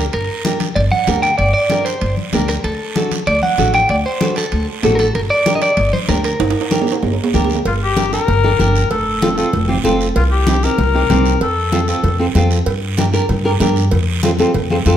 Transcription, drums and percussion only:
0.13 high conga soft
0.13 high timbale medium
0.13 long guiro medium
0.45 high conga loud
0.45 high timbale medium
0.45 short guiro medium
0.60 high conga medium
0.60 high timbale medium
0.60 short guiro medium
0.76 high conga soft
0.76 high timbale medium
0.76 long guiro medium
0.92 high conga medium
1.07 high conga medium
1.07 high timbale medium
1.07 low timbale medium
1.07 short guiro medium
1.23 high timbale medium
1.23 short guiro medium
1.38 high conga soft
1.38 high timbale medium
1.38 long guiro medium
1.70 high conga medium
1.70 high timbale medium
1.70 short guiro medium
1.86 high timbale medium
1.86 short guiro medium
2.01 high conga soft
2.01 high timbale medium
2.01 long guiro medium
2.17 high conga medium
2.33 high conga medium
2.33 high timbale medium
2.33 low timbale medium
2.33 short guiro medium
2.48 high timbale medium
2.48 short guiro medium
2.64 high conga soft
2.64 high timbale medium
2.64 long guiro medium
2.96 high conga medium
2.96 high timbale medium
2.96 short guiro medium
3.11 high conga medium
3.11 high timbale medium
3.11 short guiro medium
3.27 high conga soft
3.27 high timbale medium
3.27 long guiro medium
3.43 high conga medium
3.58 high conga medium
3.58 high timbale medium
3.58 short guiro medium
3.74 high timbale medium
3.74 short guiro medium
3.89 high conga soft
3.89 high timbale medium
3.89 long guiro medium
4.21 high conga loud
4.21 high timbale medium
4.21 short guiro medium
4.36 high timbale medium
4.36 short guiro medium
4.52 high conga soft
4.52 high timbale medium
4.52 long guiro medium
4.83 high conga medium
4.83 high timbale medium
4.83 low timbale medium
4.83 short guiro medium
4.99 high timbale medium
4.99 short guiro medium
5.15 high conga soft
5.15 high timbale medium
5.15 long guiro medium
5.46 high conga loud
5.46 high timbale medium
5.46 short guiro medium
5.62 high timbale medium
5.62 short guiro medium
5.77 high conga soft
5.77 high timbale medium
5.77 long guiro medium
5.93 high conga medium
6.08 high conga medium
6.08 high timbale medium
6.08 low timbale medium
6.08 short guiro medium
6.24 high timbale medium
6.24 short guiro medium
6.40 high conga soft
6.40 high timbale medium
6.40 long guiro medium
6.51 high timbale medium
6.61 high timbale medium
6.71 high conga medium
6.71 high timbale medium
6.71 short guiro medium
6.82 low timbale loud
6.87 short guiro medium
6.92 high timbale medium
7.03 high conga soft
7.03 low timbale medium
7.03 long guiro medium
7.13 low timbale medium
7.24 low timbale medium
7.34 high conga medium
7.34 low timbale medium
7.34 short guiro medium
7.44 low timbale medium
7.50 short guiro medium
7.55 low timbale medium
7.65 cowbell loud
7.65 high conga soft
7.65 long guiro medium
7.96 cowbell medium
7.96 high conga medium
7.96 short guiro medium
8.13 short guiro medium
8.28 cowbell medium
8.28 high conga soft
8.28 low conga medium
8.28 long guiro medium
8.44 high conga medium
8.60 cowbell medium
8.60 high conga medium
8.60 low conga medium
8.60 short guiro medium
8.76 short guiro medium
8.91 cowbell medium
8.91 high conga soft
8.91 long guiro medium
9.22 cowbell medium
9.22 high conga loud
9.22 short guiro medium
9.38 short guiro medium
9.53 cowbell medium
9.53 high conga soft
9.53 low conga medium
9.53 long guiro medium
9.69 high conga medium
9.85 cowbell medium
9.85 high conga medium
9.85 low conga medium
9.85 short guiro medium
10.01 short guiro medium
10.16 cowbell loud
10.16 high conga soft
10.16 long guiro medium
10.47 cowbell medium
10.47 high conga loud
10.47 short guiro medium
10.63 short guiro medium
10.78 cowbell medium
10.78 high conga soft
10.78 low conga medium
10.78 long guiro medium
11.10 cowbell medium
11.10 high conga medium
11.10 low conga medium
11.10 low timbale medium
11.10 short guiro medium
11.25 short guiro medium
11.41 cowbell loud
11.41 long guiro medium
11.72 cowbell medium
11.72 high conga loud
11.72 short guiro medium
11.88 short guiro medium
12.04 cowbell medium
12.04 high conga soft
12.04 low conga medium
12.04 long guiro medium
12.35 cowbell medium
12.35 high conga medium
12.35 low timbale medium
12.35 short guiro medium
12.51 short guiro medium
12.66 cowbell loud
12.66 high conga soft
12.66 long guiro medium
12.97 cowbell medium
12.97 high conga loud
12.97 short guiro medium
13.14 short guiro medium
13.29 cowbell medium
13.29 high conga soft
13.29 low conga medium
13.29 long guiro medium
13.60 cowbell medium
13.60 high conga medium
13.60 low timbale medium
13.60 short guiro medium
13.76 short guiro medium
13.91 cowbell loud
13.91 high conga soft
13.91 low conga medium
13.91 long guiro medium
14.23 cowbell medium
14.23 high conga loud
14.23 short guiro medium
14.39 high conga medium
14.39 short guiro medium
14.54 cowbell medium
14.54 high conga soft
14.54 low conga medium
14.54 long guiro medium
14.70 high conga medium
14.86 cowbell medium
14.86 high conga medium
14.86 low conga medium
14.86 short guiro medium

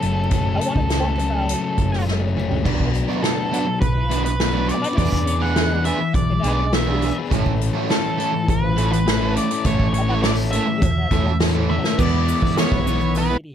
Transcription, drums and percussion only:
0.02 closed hi-hat medium
0.31 kick loud
0.31 closed hi-hat medium
0.61 closed hi-hat medium
0.76 kick medium
0.90 snare loud
0.90 closed hi-hat medium
1.19 closed hi-hat medium
1.49 closed hi-hat medium
1.78 kick medium
1.78 closed hi-hat medium
1.93 snare soft
2.08 snare soft
2.37 mid tom medium
2.51 floor tom medium
2.66 kick loud
2.66 crash loud
2.80 kick medium
2.95 closed hi-hat medium
3.24 snare medium
3.24 closed hi-hat medium
3.54 closed hi-hat medium
3.82 kick loud
3.82 closed hi-hat medium
4.11 closed hi-hat medium
4.26 closed hi-hat medium
4.40 snare loud
4.40 closed hi-hat medium
4.69 closed hi-hat medium
4.84 closed hi-hat medium
4.98 kick loud
4.98 closed hi-hat medium
5.12 kick medium
5.27 closed hi-hat medium
5.56 snare loud
5.56 closed hi-hat medium
5.85 closed hi-hat medium
6.14 kick loud
6.14 closed hi-hat medium
6.44 closed hi-hat medium
6.73 snare loud
6.73 closed hi-hat medium
7.02 closed hi-hat medium
7.31 kick loud
7.31 closed hi-hat medium
7.46 kick medium
7.61 closed hi-hat medium
7.90 snare loud
7.90 closed hi-hat medium
8.20 closed hi-hat medium
8.48 kick loud
8.48 closed hi-hat medium
8.78 closed hi-hat medium
8.93 closed hi-hat medium
9.08 snare loud
9.08 closed hi-hat medium
9.37 closed hi-hat medium
9.51 closed hi-hat medium
9.65 kick loud
9.65 closed hi-hat medium
9.80 kick medium
9.94 closed hi-hat medium
10.24 snare loud
10.24 closed hi-hat medium
10.53 closed hi-hat medium
10.82 kick loud
10.82 closed hi-hat medium
11.11 kick medium
11.11 closed hi-hat medium
11.40 snare loud
11.40 closed hi-hat medium
11.70 high tom medium
11.84 snare medium
11.99 kick loud
11.99 crash loud
11.99 shaker medium
12.28 open hi-hat medium
12.28 shaker medium
12.42 kick medium
12.57 snare loud
12.57 open hi-hat medium
12.57 shaker medium
12.72 kick medium
12.87 open hi-hat medium
12.87 shaker medium
13.01 shaker soft
13.15 open hi-hat medium
13.15 shaker medium

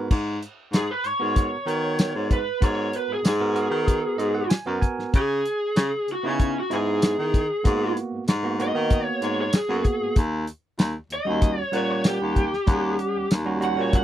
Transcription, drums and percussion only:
0.11 kick medium
0.11 crash medium
0.43 closed hi-hat medium
0.73 snare loud
0.73 closed hi-hat medium
0.73 tambourine medium
1.04 closed hi-hat medium
1.36 kick medium
1.36 closed hi-hat medium
1.68 closed hi-hat medium
1.99 snare loud
1.99 closed hi-hat medium
1.99 tambourine loud
2.31 kick medium
2.31 closed hi-hat medium
2.62 kick medium
2.62 closed hi-hat medium
2.93 closed hi-hat medium
3.25 snare loud
3.25 closed hi-hat medium
3.25 tambourine loud
3.56 closed hi-hat medium
3.88 kick medium
3.88 closed hi-hat medium
4.19 closed hi-hat medium
4.50 snare loud
4.50 closed hi-hat medium
4.50 tambourine loud
4.82 kick medium
4.82 closed hi-hat soft
4.99 snare soft
5.14 kick loud
5.14 closed hi-hat medium
5.46 closed hi-hat medium
5.76 snare loud
5.76 closed hi-hat medium
5.76 tambourine medium
6.08 closed hi-hat soft
6.39 kick medium
6.39 closed hi-hat medium
6.71 closed hi-hat medium
7.02 snare loud
7.02 closed hi-hat medium
7.02 tambourine loud
7.34 kick medium
7.34 closed hi-hat medium
7.65 kick loud
7.65 closed hi-hat medium
7.97 closed hi-hat medium
8.28 snare loud
8.28 closed hi-hat medium
8.28 tambourine loud
8.60 closed hi-hat medium
8.90 kick medium
8.90 closed hi-hat medium
9.22 closed hi-hat medium
9.53 snare loud
9.53 closed hi-hat medium
9.53 tambourine loud
9.84 kick medium
9.84 closed hi-hat medium
10.16 kick loud
10.16 closed hi-hat medium
10.47 closed hi-hat medium
10.79 snare loud
10.79 closed hi-hat medium
10.79 tambourine loud
11.10 closed hi-hat medium
11.42 kick medium
11.42 closed hi-hat medium
11.73 closed hi-hat medium
12.04 snare loud
12.04 closed hi-hat medium
12.04 tambourine loud
12.36 kick medium
12.36 closed hi-hat medium
12.53 snare soft
12.67 kick loud
12.67 closed hi-hat medium
12.99 closed hi-hat medium
13.31 snare loud
13.31 closed hi-hat medium
13.31 tambourine loud
13.62 closed hi-hat medium
13.93 kick medium
13.93 closed hi-hat medium

